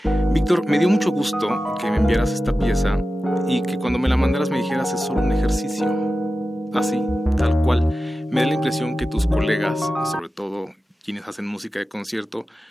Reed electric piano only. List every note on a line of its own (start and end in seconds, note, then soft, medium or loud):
0.04 0.65 G#3 medium
0.04 0.66 D#4 medium
0.04 0.66 A#4 medium
0.04 0.67 B4 medium
0.04 0.67 F#5 medium
0.69 1.60 G#3 medium
0.69 1.60 D#4 medium
0.69 1.33 A#4 medium
0.69 1.34 B4 medium
0.69 1.33 F#5 medium
1.33 1.50 F#5 soft
1.33 1.50 D#6 medium
1.51 1.64 F5 soft
1.51 1.64 C#6 medium
1.65 1.82 D#5 soft
1.65 1.82 B5 medium
1.83 1.97 B4 soft
1.83 2.13 G#5 medium
1.95 2.57 C#3 medium
1.95 2.57 G#3 medium
1.95 2.57 D#4 medium
1.95 2.58 A#4 medium
1.95 2.58 B4 medium
1.95 2.05 E5 medium
2.05 2.61 F5 medium
2.59 3.20 F#3 medium
2.59 3.21 C#4 medium
2.59 3.21 G#4 medium
2.59 3.22 A#4 medium
2.59 3.22 F5 medium
3.24 4.15 F#3 medium
3.24 4.15 C#4 medium
3.24 4.16 G#4 medium
3.24 3.32 A4 medium
3.24 4.16 F#5 medium
3.33 4.19 A#4 medium
4.19 5.10 F#3 medium
4.19 5.11 C#4 medium
4.19 4.52 G#4 medium
4.19 4.52 A#4 medium
4.19 4.52 C#5 medium
4.52 4.69 C#5 soft
4.52 4.69 A#5 medium
4.70 4.83 G#5 medium
4.84 5.01 A#4 medium
4.84 5.01 F#5 medium
5.01 5.32 G#4 soft
5.01 5.32 F5 medium
5.15 5.76 G#3 medium
5.15 5.76 D#4 medium
5.15 5.77 A#4 medium
5.15 5.77 B4 medium
5.15 5.77 F#5 medium
5.78 6.70 G#3 medium
5.78 6.71 D#4 medium
5.78 6.71 A#4 medium
5.78 6.71 B4 medium
5.78 6.72 F#5 medium
6.74 7.38 G#3 medium
6.74 7.37 D#4 medium
6.74 7.39 A#4 medium
6.74 7.39 B4 medium
6.74 7.40 F#5 medium
7.38 8.29 D#3 medium
7.38 8.30 D#4 medium
7.38 8.30 G4 medium
7.38 8.30 C#5 medium
7.38 8.31 F5 medium
8.34 9.25 D#3 medium
8.34 9.26 D#4 medium
8.34 9.26 G4 medium
8.34 9.27 C#5 medium
8.34 9.27 G5 medium
9.30 10.20 D#3 medium
9.30 10.20 D#4 medium
9.30 9.39 F#4 soft
9.30 9.63 C#5 medium
9.30 9.64 D#5 medium
9.38 10.20 G4 medium
9.64 9.80 C#5 soft
9.64 9.80 A#5 medium
9.82 9.95 F5 medium
9.82 9.95 C#6 medium
9.95 10.12 G5 medium
9.95 10.12 D#6 medium
10.14 10.20 A#5 medium
10.14 10.20 G6 medium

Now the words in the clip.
Víctor, me dio mucho gusto que me enviaras esta pieza y que cuando me la mandaras me dijeras es solo un ejercicio. Así, tal cual. Me da la impresión que tus colegas, sobre todo quienes hacen música de concierto,